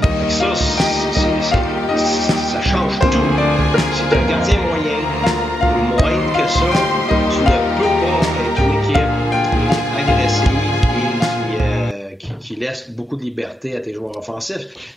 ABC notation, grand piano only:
X:1
M:4/4
L:1/8
Q:1/4=81
K:Eb
V:1 name="Grand piano"
[Ee] [Ff] [Gg] [Ee] [Ff] [Ee]3 | [Cc] [Dd] [B,B] [B,B]3 [Ff] [Ff] | [Ee] [Ff] [Gg] [Ee] [Ff] [Gg]2 [Gg] | [Ff] [Fg] [Ff] [Ff]3 [Ff]2 |]
V:2 name="Grand piano" clef=bass
[E,G,B,] z2 [E,G,B,] z4 | [D,F,B,]8 | z3 [E,G,B,]4- [E,G,B,] | [D,F,B,]3 [D,F,B,] z4 |]